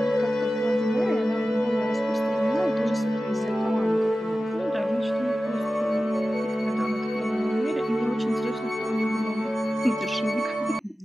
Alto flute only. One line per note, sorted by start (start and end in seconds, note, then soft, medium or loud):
0.00 0.18 C#5 loud
0.17 1.07 B4 loud
1.05 1.50 A4 medium
1.48 1.96 B4 medium
1.94 2.95 C#5 loud
3.24 3.45 F#4 medium
3.47 3.71 G4 loud
3.70 4.60 A4 loud
4.59 5.47 C#5 loud
5.45 6.11 D5 loud
6.13 6.35 C#5 medium
6.34 6.78 B4 medium
6.79 7.24 B4 medium
7.23 8.28 A4 medium
8.56 8.79 F#4 medium
8.78 9.02 G4 medium
9.00 9.42 A4 medium
9.43 9.88 C#5 medium
9.87 10.79 D5 loud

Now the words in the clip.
них как-то Bloody Mary, она более распространена и тоже связана с зеркалами, как у нас. Ну да, значит, у них просто пиковая дама— это кровавая Мэри. И мне очень интересно, кто у них гном матершинник.